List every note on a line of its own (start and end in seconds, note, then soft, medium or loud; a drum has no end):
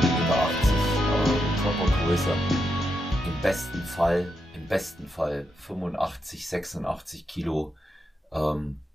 0.00 0.15 E2 medium
0.00 0.32 E2 medium
0.00 0.33 B2 medium
0.00 0.33 E3 medium
0.00 0.32 G#3 medium
0.00 0.34 B3 medium
0.00 0.34 E4 medium
0.00 1.54 B4 medium
0.00 snare loud
0.00 closed hi-hat medium
0.00 tambourine medium
0.04 0.35 G#4 medium
0.04 0.18 F#5 medium
0.21 0.34 E5 medium
0.32 0.62 E2 medium
0.32 0.62 B2 medium
0.32 0.62 E3 medium
0.32 0.62 G#3 medium
0.32 0.63 B3 medium
0.32 0.63 E4 medium
0.32 0.48 C#5 medium
0.32 closed hi-hat medium
0.36 0.63 G#4 medium
0.50 0.64 C5 medium
0.63 1.69 G#1 medium
0.63 1.24 G#2 medium
0.63 1.24 D#3 medium
0.63 1.25 G#3 medium
0.63 1.25 B3 medium
0.63 1.26 D#4 loud
0.63 1.27 G#4 medium
0.63 0.95 B4 medium
0.63 kick medium
0.63 closed hi-hat medium
0.95 1.40 G#4 medium
0.95 closed hi-hat medium
1.25 1.54 G#2 medium
1.25 1.55 D#3 medium
1.25 1.55 G#3 medium
1.25 1.56 B3 medium
1.25 1.56 D#4 medium
1.25 1.57 G#4 medium
1.25 snare medium
1.25 closed hi-hat medium
1.25 tambourine loud
1.55 1.85 G#2 medium
1.55 1.85 D#3 medium
1.55 1.85 G#3 medium
1.55 1.86 B3 medium
1.55 1.86 D#4 medium
1.55 1.86 G#4 medium
1.55 closed hi-hat medium
1.60 1.82 C#5 medium
1.83 2.47 F#2 medium
1.83 1.89 C#5 medium
1.83 closed hi-hat medium
1.88 2.94 F#1 medium
1.88 2.47 C#3 medium
1.88 2.48 F#3 loud
1.88 2.49 A#3 medium
1.88 2.49 C#4 loud
1.88 2.50 F#4 loud
1.88 kick medium
1.92 2.21 D#5 medium
2.19 closed hi-hat medium
2.23 3.15 C#5 medium
2.48 2.79 F#2 medium
2.48 2.80 C#3 medium
2.48 2.81 F#3 medium
2.48 2.81 A#3 medium
2.48 2.81 C#4 medium
2.48 2.82 F#4 medium
2.48 snare loud
2.48 closed hi-hat medium
2.48 tambourine loud
2.80 3.09 F#2 medium
2.80 3.09 C#3 medium
2.80 3.10 F#3 medium
2.80 3.10 A#3 medium
2.80 3.10 C#4 medium
2.80 3.10 F#4 medium
2.80 closed hi-hat medium
3.12 3.91 B1 medium
3.12 3.72 B2 loud
3.12 3.72 F#3 medium
3.12 3.73 B3 medium
3.12 3.73 D#4 loud
3.12 3.73 F#4 medium
3.12 3.42 D#5 medium
3.12 kick medium
3.12 closed hi-hat medium
3.43 4.32 F#5 medium
3.43 closed hi-hat medium
3.73 4.02 B2 medium
3.73 4.02 F#3 medium
3.73 4.05 B3 medium
3.73 4.02 D#4 medium
3.73 4.03 F#4 medium
3.73 snare medium
3.73 closed hi-hat medium
3.73 tambourine medium
4.04 4.33 E2 medium
4.04 5.11 E2 medium
4.04 4.34 B2 medium
4.04 4.35 E3 medium
4.04 4.34 G#3 medium
4.04 4.36 B3 medium
4.04 4.36 E4 loud
4.04 4.37 G#4 medium
4.04 kick medium
4.04 closed hi-hat soft
4.35 4.96 E2 medium
4.35 4.96 B2 medium
4.35 4.97 E3 medium
4.35 4.96 G#3 medium
4.35 4.98 B3 loud
4.35 4.99 E4 loud
4.35 4.99 G#4 loud
4.35 4.68 G#5 medium
4.35 closed hi-hat medium
4.68 4.96 F#5 medium
4.68 closed hi-hat soft
4.97 5.26 E2 medium
4.97 5.26 B2 medium
4.97 5.27 E3 medium
4.97 5.28 G#3 medium
4.97 5.27 B3 medium
4.97 5.28 E4 medium
4.97 5.28 G#4 medium
4.97 5.30 E5 medium
4.97 snare medium
4.97 closed hi-hat medium
4.97 tambourine medium
5.27 5.56 E2 medium
5.27 5.56 B2 medium
5.27 5.57 E3 medium
5.27 5.57 G#3 medium
5.27 5.57 B3 medium
5.27 5.58 E4 medium
5.27 5.58 G#4 medium
5.27 6.49 B4 medium
5.27 closed hi-hat soft
5.59 6.66 G#1 medium
5.59 6.20 G#2 medium
5.59 6.20 D#3 medium
5.59 6.21 G#3 medium
5.59 6.21 B3 medium
5.59 6.22 D#4 medium
5.59 6.22 G#4 medium
5.59 kick medium
5.59 snare medium
5.76 snare soft
5.91 high tom medium
6.06 high tom medium
6.21 6.50 G#2 medium
6.21 6.50 D#3 medium
6.21 6.51 G#3 medium
6.21 6.52 B3 medium
6.21 6.53 D#4 medium
6.21 6.52 G#4 medium
6.21 mid tom medium
6.37 mid tom medium
6.51 6.81 G#2 medium
6.51 6.81 D#3 medium
6.51 6.81 G#3 medium
6.51 6.82 B3 medium
6.51 6.82 D#4 medium
6.51 6.82 G#4 medium
6.51 floor tom medium
6.70 floor tom medium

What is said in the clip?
Meter 80 äh, Körpergröße im besten Fall, im besten Fall 85, 86 Kilo ähm,